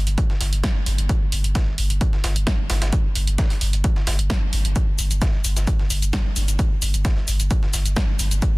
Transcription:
0.07 G1, closed hi-hat
0.18 kick, closed hi-hat
0.30 G1, snare
0.41 G1, snare, closed hi-hat, open hi-hat
0.53 G1, closed hi-hat
0.64 kick, snare, closed hi-hat
0.76 G1
0.86 G1, closed hi-hat, open hi-hat
0.98 G1, closed hi-hat
1.09 kick, closed hi-hat
1.21 G1
1.32 G1, closed hi-hat, open hi-hat
1.44 G1, closed hi-hat
1.55 kick, snare, closed hi-hat
1.67 G1
1.78 G1, closed hi-hat, open hi-hat
1.90 G1, closed hi-hat
2.01 kick, closed hi-hat
2.13 G1, snare
2.24 G1, snare, closed hi-hat, open hi-hat
2.36 G1, closed hi-hat
2.47 kick, snare, closed hi-hat
2.59 G1
2.70 G1, snare, closed hi-hat, open hi-hat
2.82 G1, snare, closed hi-hat
2.93 kick, closed hi-hat
3.05 G1
3.15 G1, closed hi-hat, open hi-hat
3.27 G1, closed hi-hat
3.38 kick, snare, closed hi-hat
3.50 G1, snare, open hi-hat
3.61 G1, closed hi-hat, open hi-hat
3.73 G1, closed hi-hat
3.84 kick, closed hi-hat
3.96 G1, snare
4.07 G1, snare, closed hi-hat, open hi-hat
4.19 G1, closed hi-hat
4.30 kick, snare, closed hi-hat
4.42 G1
4.53 G1, closed hi-hat, open hi-hat
4.65 G1, closed hi-hat
4.76 kick, closed hi-hat, shaker
4.88 G1
4.99 G1, closed hi-hat, open hi-hat, shaker
5.11 G1, closed hi-hat, shaker
5.22 kick, snare, closed hi-hat, shaker
5.34 G1
5.44 G1, closed hi-hat, open hi-hat, shaker
5.56 G1, snare, closed hi-hat, shaker
5.67 kick, closed hi-hat, shaker
5.79 G1, snare
5.90 G1, closed hi-hat, open hi-hat, shaker
6.02 G1, closed hi-hat, shaker
6.13 kick, snare, closed hi-hat, shaker
6.25 G1
6.36 G1, closed hi-hat, open hi-hat, shaker
6.48 G1, closed hi-hat, shaker
6.59 kick, closed hi-hat, shaker
6.71 G1
6.82 G1, closed hi-hat, open hi-hat, shaker
6.94 G1, closed hi-hat, shaker
7.05 kick, snare, closed hi-hat, shaker
7.17 G1, snare
7.28 G1, closed hi-hat, open hi-hat, shaker
7.40 G1, closed hi-hat, shaker
7.51 kick, closed hi-hat, shaker
7.63 G1, snare
7.74 G1, snare, closed hi-hat, open hi-hat, shaker
7.86 G1, closed hi-hat, shaker
7.96 kick, snare, closed hi-hat, shaker
8.08 G1
8.19 G1, closed hi-hat, open hi-hat, shaker
8.31 G1, closed hi-hat, shaker
8.42 kick, closed hi-hat, shaker
8.54 G1

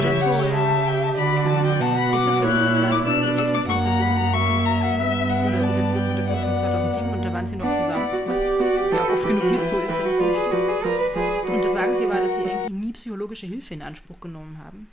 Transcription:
Already playing: C#3 G4 C#5 E5
0.21 F#5
0.39 G5
0.53 G4 E5 A5
0.87 G5
1.03 A5
1.17 D3 F#4 D5 B5
1.48 A5
1.65 G5
1.80 B2 F#4 F#5 A5
1.97 B5
2.13 D6
2.43 A#2 E4 C#5 F#6
2.92 D6
3.06 B2 D4 D5 E6
3.23 F#6
3.38 E6
3.54 D6
3.69 F#2 A#3 F#5 C#6
3.86 A#5
4.01 B5
4.18 A#5
4.33 A#3 E5 C#6
4.65 A#5
4.82 F#5
4.98 G2 B3 E5
5.30 F#5
5.47 G5
5.63 D5 A5
5.95 G5
6.28 F#2 B3 D5 F#5
6.36 E5
6.43 D5
6.96 F#2 A#3
7.61 B3 D4 D5 F#5
7.94 B3 E4 D5 F#5
8.12 F#4
8.27 B3 G4 D5 F#5
8.58 B3 F#4 D5 F#5
8.77 G4
8.90 E3 A4 B4 G5
9.09 F#4
9.23 E3 G4 B4 G5
9.41 F#4
9.55 E3 E4 B4 G5
9.87 E3 B4 G5
10.05 F#4
10.19 F3 F4 B4 D5
10.37 G#4
10.51 F3 F#4 B4 D5
10.68 G#4
10.83 F3 A#4 B4 D5
11.00 B4
11.15 F3 G#4 B4 D5
11.47 F#3 F#4 B4 D5
11.79 F#3 B4 D5
12.12 F#3 A#4 F#5
12.45 F#3 A#4 F#5

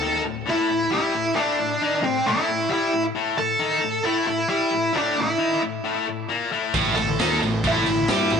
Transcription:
Already playing: A4 A5
0.01 D#3 D#4
0.24 A2
0.46 A2 A3 E4 E5
0.69 A2
0.91 G3 E4 G4 E5
1.14 A2
1.35 A2 A3 D4 D5
1.59 A2
1.82 D#3 D#4
2.03 A2 C4 C5
2.26 A2 A3 E4 E5
2.48 A2
2.69 G3 E4 G4 E5
2.93 A2
3.15 A2 A3
3.37 A2 A4 A5
3.59 D#3 D#4
3.81 A2
4.04 A2 A3 E4 E5
4.26 A2 E4 E5
4.49 G3 E4 G4 E5
4.71 A2
4.93 A2 A3 D4
4.98 D5
5.16 A2
5.20 E4 E5
5.38 D#3 D#4
5.61 A2
5.84 A2 A3
6.07 A2
6.29 A#2 A#3
6.52 A2 A3
6.74 A1 A2 A3, kick, crash
6.95 A1 A2 A4 A5, crash
7.19 D#2 D#3 D#4, snare, crash
7.32 snare
7.42 A1 A2, crash
7.64 A1 A2 A3 E4, kick, crash
7.72 E5
7.86 A1 A2, crash
8.08 G2 G3 E4 G4 E5, snare, crash
8.30 A1 A2, crash

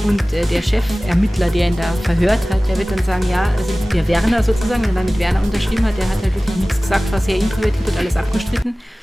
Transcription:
Already playing: G#1 G#3 F#4 B4
0.09 G#2, cross-stick, shaker
0.19 G#2 D#3, kick, snare, clap, ride, tambourine, shaker
0.32 G#2, snare, shaker
0.43 G#1 G#2, cross-stick, open hi-hat, ride, tambourine
0.55 G#2, snare, shaker
0.66 G#1 G#2, kick, ride, tambourine, shaker
0.79 B2, cross-stick, snare, shaker
0.89 G#3, open hi-hat, ride, tambourine, low conga
1.02 G#1 G#2, shaker
1.12 D#3, kick, cross-stick, snare, clap, ride, tambourine, shaker
1.25 G#2, shaker
1.36 G#1 G#2, kick, open hi-hat, ride, tambourine
1.48 G#2, cross-stick, shaker
1.59 G#2, kick, ride, tambourine, shaker
1.71 G#1 B2, closed hi-hat, shaker
1.82 G#3, cross-stick, open hi-hat, ride, tambourine
1.95 G#2, shaker
2.05 G#2 D#3, kick, snare, clap, open hi-hat, ride, tambourine, shaker
2.17 G#2, cross-stick, snare, shaker
2.29 G#1 G#2, open hi-hat, ride, tambourine
2.41 G#2, shaker
2.52 G#1 G#2, kick, cross-stick, ride, tambourine, shaker
2.65 B2, snare, shaker
2.75 G#3, open hi-hat, ride, tambourine, low conga
2.88 G#1 G#2, cross-stick, shaker
2.98 D#3, kick, snare, clap, ride, tambourine, shaker
3.11 G#2, closed hi-hat, shaker
3.22 G#1 G#2, cross-stick, snare, open hi-hat, ride, tambourine
3.34 G#2, shaker
3.45 G#2, kick, ride, tambourine, shaker
3.57 G#1 B2, cross-stick, open hi-hat, shaker
3.68 G#3, snare, open hi-hat, ride, tambourine
3.81 G#2, shaker
3.91 G#2 D#3, kick, cross-stick, snare, clap, ride, tambourine, shaker
4.04 G#2, snare, shaker
4.15 G#1 G#2, open hi-hat, ride, tambourine
4.27 G#2, cross-stick, snare, shaker
4.38 G#1 G#2, kick, ride, tambourine, shaker
4.51 B2, snare, shaker
4.61 G#3, cross-stick, open hi-hat, ride, tambourine, low conga
4.74 G#1 G#2, shaker
4.84 D#3, kick, snare, clap, ride, tambourine, shaker
4.97 G#2, cross-stick, shaker
5.08 G#1 G#2, kick, open hi-hat, ride, tambourine, low conga
5.20 G#2, shaker
5.31 G#2, kick, cross-stick, ride, tambourine, shaker
5.43 G#1 B2, closed hi-hat, shaker
5.55 G#2, snare, open hi-hat, ride, tambourine
5.67 G#3, cross-stick, shaker
5.77 G#1 G#3, kick, snare, clap, open hi-hat, ride, tambourine, shaker
5.90 G#3, snare, shaker
6.00 D#1 G#2, cross-stick, open hi-hat, ride, tambourine
6.13 G#2, shaker
6.24 F#1 F#2 F#3 E4 A4, kick, ride, tambourine, shaker
6.37 A2, snare, shaker
6.47 F#3, cross-stick, open hi-hat, ride, tambourine, low conga
6.60 F#1 F#2, shaker
6.70 C#3, kick, snare, clap, ride, tambourine, shaker
6.82 F#2, cross-stick, closed hi-hat, shaker
6.94 F#1 F#2, snare, open hi-hat, ride, tambourine
7.06 F#2, shaker
7.17 F#2, kick, cross-stick, ride, tambourine, shaker
7.30 F#1 A2, open hi-hat, shaker
7.40 F#3, snare, open hi-hat, ride, tambourine
7.53 F#2, cross-stick, shaker
7.63 F#2 C#3, kick, snare, clap, ride, tambourine, shaker
7.76 F#2, snare, shaker
7.87 F#1 F#2, cross-stick, open hi-hat, ride, tambourine
7.99 F#2, snare, shaker
8.10 F#1 F#2, kick, ride, tambourine, shaker
8.23 A2, cross-stick, snare, shaker
8.33 F#3, open hi-hat, ride, tambourine, low conga
8.46 F#1 F#2, shaker
8.56 C#3, kick, cross-stick, snare, clap, ride, tambourine, shaker

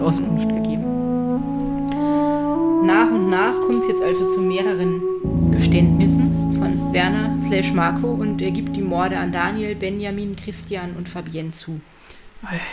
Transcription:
Already playing: A1 C#4 A4 C#5 E5 G#5
0.25 A3
0.81 B3
1.37 C#4
1.96 D4
2.55 E4
3.17 F#4
5.22 A1 C#4
5.33 E2
5.43 E3
5.51 A3
5.61 B3
5.70 C#4

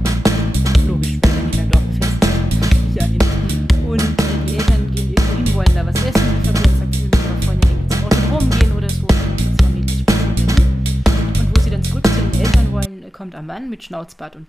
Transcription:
Already playing: A#1
0.05 snare, closed hi-hat
0.25 A1, snare, closed hi-hat
0.54 C2, closed hi-hat
0.65 snare
0.75 D2, kick, closed hi-hat
1.03 closed hi-hat
1.23 D#2, kick, snare, closed hi-hat
1.52 A1, closed hi-hat
1.73 A#1, kick, closed hi-hat
2.01 snare, closed hi-hat
2.22 F1, snare, closed hi-hat
2.51 A1, closed hi-hat
2.62 snare
2.71 A#1, kick, closed hi-hat
3.00 A1, closed hi-hat
3.20 G1, kick, snare, closed hi-hat
3.49 D2, closed hi-hat
3.70 D#2, kick, closed hi-hat
3.98 snare, closed hi-hat
4.18 D2, snare, closed hi-hat
4.47 closed hi-hat
4.58 snare
4.68 C2, kick, closed hi-hat
4.97 closed hi-hat
5.17 A1, kick, snare, closed hi-hat
5.46 G1, closed hi-hat
5.66 F1, kick, closed hi-hat
5.95 snare, closed hi-hat
6.15 G1, snare, closed hi-hat
6.43 A1, closed hi-hat
6.54 snare
6.64 C2, kick, closed hi-hat
6.93 closed hi-hat
7.13 A#1, kick, snare, closed hi-hat
7.42 G1, closed hi-hat
7.62 F1, kick, closed hi-hat
7.90 snare, closed hi-hat
8.11 C2, snare, closed hi-hat
8.40 A1, closed hi-hat
8.51 snare
8.61 F1, kick, closed hi-hat
8.89 closed hi-hat
9.09 G1, kick, snare, closed hi-hat
9.38 A#1, closed hi-hat
9.59 C2, kick, closed hi-hat
9.88 closed hi-hat
10.08 A1, snare, closed hi-hat
10.37 A#1, closed hi-hat
10.48 snare
10.57 C2, kick, closed hi-hat
10.86 closed hi-hat
11.06 A1, kick, snare, closed hi-hat
11.35 G1, closed hi-hat
11.55 F1, kick, closed hi-hat
11.84 closed hi-hat
12.04 A1, snare, closed hi-hat
12.33 A#1, closed hi-hat
12.44 snare
12.54 C2, kick, closed hi-hat
12.82 closed hi-hat

